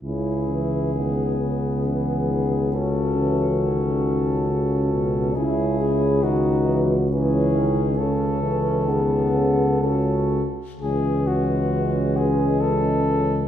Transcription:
X:1
M:3/4
L:1/8
Q:1/4=67
K:C#m
V:1 name="Flugelhorn"
G4 G2 | A6 | G2 F z G2 | A4 A z |
G F2 G A2 |]
V:2 name="French horn section"
E2 G4 | F6 | E G F2 E2 | A2 G2 F z |
C6 |]
V:3 name="Trombone section"
E2 B,4 | C4 C2 | E2 D2 C2 | C2 B,2 C z |
G,6 |]
V:4 name="Trombone" clef=bass
C, E, D, C, E, D, | C, E, D,2 C, B,, | C,2 D, E, E, D, | C, E, D, C, C, z |
E,6 |]
V:5 name="Tuba" clef=bass
C,,6- | C,,6 | C,,6- | C,,4- C,, z |
C,,6 |]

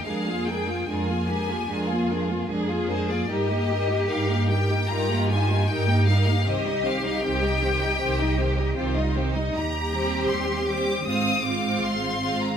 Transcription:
X:1
M:4/4
L:1/16
Q:1/4=77
K:Cm
V:1 name="Violin section"
f2 g2 a8 z2 c d | e4 f2 g2 b2 a2 g2 f2 | e2 f2 g8 z4 | b4 c'2 d'2 e'2 d'2 c'3 b |]
V:2 name="Violin section"
[AB] [FA] [AB] [FA] [AB] [FA] [AB] [FA] [AB] [FA] [AB] [FA] [AB] [FA] [AB] [FA] | [GB] [EG] [GB] [EG] [GB] [EG] [GB] [EG] [GB] [EG] [GB] [EG] [GB] [EG] [GB] [EG] | [Gc] [Ee] [Gc] [Ee] [Gc] [Ee] [Gc] [Ee] [Gc] [Ee] [Gc] [Ee] [Gc] [Ee] [Gc] [Ee] | z2 [Gc]4 [Gc]2 [Ff]2 [Ff]4 [Ff]2 |]
V:3 name="Cello section"
A4 F2 G2 F4 A4 | G8 F4 E4 | G12 F2 E2 | G8 C8 |]
V:4 name="Viola section"
[A,D] [B,F] [A,D] [B,F] [A,D] [B,F] [A,D] [B,F] [A,D] [B,F] [A,D] [B,F] [A,D] [B,F] [A,D] [B,F] | [G,E] [B,G] [G,E] [B,G] [G,E] [B,G] [G,E] [B,G] [G,E] [B,G] [G,E] [B,G] [G,E] [B,G] [G,E] [B,G] | [E,C] [G,E] [E,C] [G,E] [E,C] [G,E] [E,C] [G,E] [E,C] [G,E] [E,C] [G,E] [E,C] [G,E] [E,C] [G,E] | z2 [G,C]4 [G,C]2 [A,C]2 [A,C]4 [A,C]2 |]
V:5 name="Double bass section" clef=bass
F,,4 F,,4 F,,4 F,,4 | G,,4 G,,4 G,,4 G,,4 | C,,4 C,,4 C,,4 C,,4 | E,,4 E,,4 A,,,4 A,,,4 |]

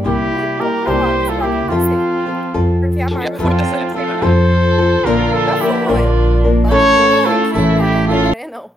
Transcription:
X:1
M:6/8
L:1/16
Q:3/8=72
K:F
V:1 name="Trumpet"
G4 B2 c3 A G2 | F8 z4 | F4 A2 c6 | B2 A2 G2 F4 z2 |
^c4 A2 A2 G2 A2 |]
V:2 name="Violin"
E4 G2 G3 F E2 | C8 z4 | C4 F2 A6 | F2 F2 E2 D4 z2 |
A4 F2 E2 E2 F2 |]
V:3 name="Nylon-string guitar"
[C,G,B,EG]4 [G,B,EG]2 [C,G,B,EG]4 [B,EG]2 | [F,CFA]4 [F,CFA]2 [F,CFA]4 [CFA]2 | [F,CFA]4 [F,CFA]2 [F,CFA]4 [CFA]2 | [B,,D,F,B,DB]4 [F,B,DB]2 [B,,D,F,B,DB]4 [F,B,DB]2 |
[A,,E,A,^CEA]4 [A,CEA]2 [A,,E,A,CEA]4 [A,CEA]2 |]
V:4 name="Upright bass" clef=bass
C,,2 z4 C,,6 | F,,2 z4 F,,6 | F,,2 z4 F,,6 | B,,,2 z4 B,,,6 |
A,,,2 z4 A,,,6 |]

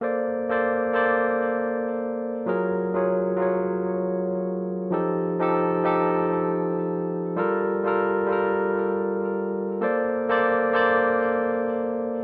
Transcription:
X:1
M:4/4
L:1/16
Q:"Swing 16ths" 1/4=98
K:Bb
V:1 name="Tine electric piano"
[B,Acd]3 [B,Acd]3 [B,Acd] z8 z | [_G,F_AB]3 [G,FA_d]3 [G,FAd]8- [G,FAd]2 | [F,EGA]3 [F,EGA]3 [F,EGA] z8 z | [G,FAB]3 [G,FAB]3 [G,FAB]8- [G,FAB]2 |
[B,Acd]3 [B,Acd]3 [B,Acd] z8 z |]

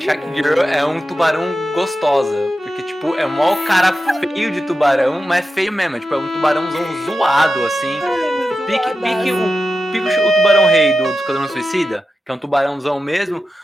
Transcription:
X:1
M:3/4
L:1/8
Q:1/4=62
K:C#phr
V:1 name="Viola"
[C,C]2 A2 G F | E2 D2 C z | [K:F#dor] E2 c2 B A | [F,F]2 d2 c E |]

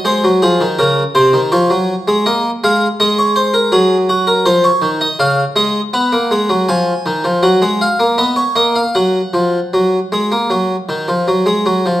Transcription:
X:1
M:4/4
L:1/16
Q:1/4=81
K:F#
V:1 name="Harpsichord"
^B2 G2 A2 B2 c4 d2 e2 | d c ^B A G2 F A B c2 d e2 d2 | f4 g4 f2 e2 d c d e | f12- f2 z2 |]
V:2 name="Harpsichord" clef=bass
G, F, E, D, C,2 ^B,, D, E, F,2 G, A,2 G,2 | G,4 F,4 E,2 D,2 C,2 G,2 | B, A, G, F, E,2 D, E, F, G,2 A, B,2 A,2 | F,2 E,2 F,2 G, A, F,2 D, E, F, G, F, E, |]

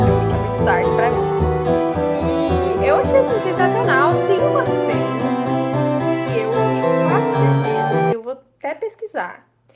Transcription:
X:1
M:6/8
L:1/8
Q:3/8=74
K:Em
V:1 name="Violin section"
g e g ^d f d | g e g e g e | e g e =f g f | c' g c' g c' g |
[K:Ador] a3 g3 |]
V:2 name="Violin section"
B G B B A B | B G B G B G | c e c d B d | e c e c e c |
[K:Ador] e3 g3 |]
V:3 name="Trumpet"
G B A2 G F | E D E F G D | E G =F2 E D | C B, C D E z |
[K:Ador] A c _B2 A G |]
V:4 name="Viola section" clef=bass
E, G, E, ^D, F, D, | E, G, E, G, E, G, | E, G, E, =F, G, F, | E C E C E C |
[K:Ador] C3 ^A,3 |]
V:5 name="Harpsichord"
[B,E]3 [B,F]3 | [B,E]6 | [CE]3 D3 | [CE]6 |
[K:Ador] [CE]3 [EG]3 |]
V:6 name="Harpsichord" clef=bass
E,, E,, E,, ^D,, D,, D,, | E,, E,, E,, E,, E,, E,, | C, C, C, B,, B,, B,, | C, C, C, C, C, C, |
[K:Ador] C, E, D, ^C, D, E, |]
V:7 name="Cello section" clef=bass
E,, E,, E,, ^D,, D,, D,, | E,, E,, E,, E,, E,, E,, | C, C, C, B,, B,, B,, | C, C, C, C, C, C, |
[K:Ador] C, E, D, ^C, D, E, |]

